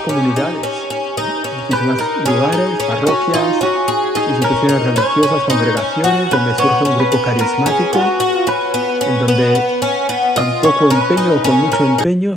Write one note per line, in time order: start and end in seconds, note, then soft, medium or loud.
0.00 1.68 G4 medium
0.09 0.36 C#4 medium
0.36 0.63 D#4 medium
0.63 0.89 C#4 medium
0.90 1.17 C#4 medium
1.17 1.44 D#4 medium
1.44 1.71 C#4 medium
1.71 1.98 G4 medium
1.71 2.00 B4 medium
1.99 2.25 D#4 medium
1.99 2.27 A#4 medium
2.25 2.52 C#4 medium
2.25 3.10 G#4 medium
2.52 2.79 D#4 medium
2.80 3.05 C#4 medium
3.07 3.33 C#4 medium
3.07 3.33 F#4 medium
3.34 3.60 D#4 medium
3.34 3.62 F4 loud
3.61 3.88 C#4 medium
3.61 4.17 F#4 medium
3.88 4.15 G#4 medium
4.15 4.41 D#4 medium
4.15 4.44 G#4 medium
4.42 4.68 C#4 medium
4.42 4.97 A#4 loud
4.69 4.96 D#4 medium
4.96 5.22 C#4 medium
4.96 5.53 C#5 loud
5.23 5.49 C#4 medium
5.50 5.76 D#4 medium
5.50 5.74 B4 loud
5.77 6.04 C#4 medium
6.04 6.31 F#4 medium
6.31 6.58 C#4 medium
6.31 6.59 B4 loud
6.58 6.85 B3 medium
6.58 7.00 C#5 loud
6.85 7.11 C#4 medium
7.00 7.37 B4 loud
7.12 7.38 B3 medium
7.39 7.65 B3 medium
7.39 7.68 A#4 medium
7.66 7.92 C#4 medium
7.66 7.95 G#4 loud
7.93 8.20 B3 medium
7.93 8.35 F#4 medium
8.20 8.47 F#4 medium
8.35 8.50 F4 medium
8.47 8.74 C#4 medium
8.47 9.52 B4 medium
8.74 9.00 B3 medium
9.01 9.28 C#4 medium
9.28 9.54 B3 medium
9.55 9.81 B3 medium
9.82 10.09 C#4 medium
10.09 10.36 B3 medium
10.36 10.63 F4 medium
10.36 10.64 D#5 loud
10.63 10.89 C#4 medium
10.63 10.91 C#5 loud
10.90 11.17 C#4 medium
10.90 11.48 B4 loud
11.17 11.44 D#4 medium
11.44 11.70 C#4 medium
11.44 11.73 A#4 loud
11.72 11.98 C#4 medium
11.72 12.00 A#4 medium
11.98 12.04 D#4 medium
11.98 12.04 G#4 loud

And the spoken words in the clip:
comunidades, ¿no? muchísimos lugares, parroquias, instituciones religiosas, congregaciones, donde surge un grupo carismático, en donde con poco empeño o con mucho empeño